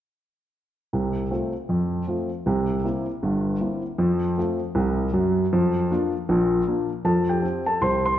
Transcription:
0.93 C2 C3
1.31 A3 C4 F4
1.69 F2 F3
2.07 A3 C4 F4
2.46 C2 C3
2.84 A#3 C4 E4
3.23 G1 G2
3.60 A#3 C4 E4
3.98 F2 F3
4.38 A3 C4 F4
4.75 C2 C3
5.13 F#2 F#3
5.53 F2 F3
5.91 A#3 D4 F4
6.29 A#1 A#2
6.68 A#3 D4 F4
7.04 F2 F3 A4 A5
7.29 G4 G5
7.42 C4 F4
7.66 A4 A5
7.81 C2 C3 C5 C6
8.05 C5 C6

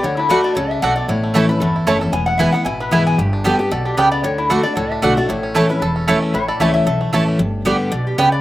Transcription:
0.03 D2 D3 F#4 C#5
0.17 D4 E4
0.29 D2 D3 A3 D4 F#4 A4 D5 F#5
0.44 F#4 D5
0.55 C#2 C#3 A4 C#5
0.70 D4 E5
0.82 B1 B2 A3 F#4 A4 D5 F#5
0.96 A3 D5
1.08 A1 A2 E4 C#5
1.24 A3
1.34 E3 A3 C#4 E4 A4 C#5 A5
1.49 C#4 E4 B4
1.60 G1 E2 A3 A4
1.76 E4
1.87 F#1 E3 A3 C#4 E4 C#5 A5
2.01 C#4 E4 A4
2.12 E1 E2 B3 G#5
2.26 E4 F#5
2.38 E3 G#3 B3 E4 B4 E5 G#5
2.52 B3 E4 F#5
2.65 A1 B2 E4 G#5
2.80 B3 B4
2.91 G#1 E3 G#3 B3 E4 B4 E5 G#5
3.07 B3 G#5
3.18 G1 G2 G4
3.33 D4
3.44 D3 G3 B3 G4 A4 D5 G5
3.59 B3 G4
3.71 B1 B2 A4 D5
3.85 D4 G4
3.97 C#2 C#3 B3 G4 A4 B4 D5 G5
4.12 B3 D5
4.24 D2 D3 F#4 C#5
4.38 D4 E4
4.49 D3 A3 D4 F#4 A4 D5 F#5
4.63 D4 F#4 D5
4.75 C#2 A2 A4 C#5
4.90 D4 E5
5.02 B1 D3 A3 D4 F#4 A4 D5 F#5
5.17 A3 D4 F#4 D5
5.29 A1 A2 E4 C#5
5.43 C#4
5.55 E3 A3 C#4 E4 A4 C#5 A5
5.69 C#4 E4 B4
5.82 E1 E2 A4
5.96 C#4
6.07 E3 A3 C#4 E4 A4 C#5 A5
6.22 A3
6.34 A1 A2 E4 C#5
6.48 A4 D5
6.60 C#2 E3 A3 C#4 E4 C#5 E5 A5
6.74 E4 E5
6.86 B1 E2 A4
7.01 A3
7.13 A1 E3 A3 C#4 E4 A4 C#5 A5
7.28 A3
7.39 G1 G2
7.65 D3 G3 B3 G4 D5 G5
7.92 B1 B2 D5
8.07 G4
8.18 C#2 C#3 B3 G4 B4 D5 G5
8.32 D5

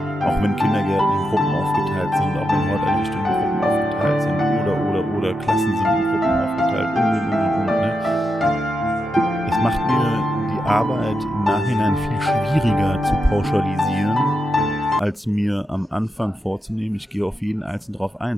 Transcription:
Already playing: G2 D3 E5 F5
0.21 B3 G5
0.60 D3 A5
0.99 G3 B5
1.37 D3 A5
1.74 G3 A5
2.12 D3 G5
2.49 D2 A5
2.87 G5
2.91 A2
3.25 F#3 F#5
3.62 D5
3.67 A2
4.01 D3 D5
4.39 A2 F#5
4.76 D3
5.14 A2
5.48 A2 A5
5.85 E3 F5
6.22 C4 E5
6.58 E3 F5
6.96 A3 G5
7.32 E3 E5
7.68 A3 D5
8.05 E3 E5
8.41 D2 F5
8.80 A2
9.14 F3 G5
9.52 A2 A5
9.89 C6
9.93 D3
10.33 A2
10.68 D3 B5
11.10 A2
11.46 G2 A5
11.88 D3
12.26 D4 G5
12.68 D3
13.03 B3 G5
13.44 D3
13.79 B3 A5
14.16 D3 B5
14.54 D2 A5
14.92 A2 C6

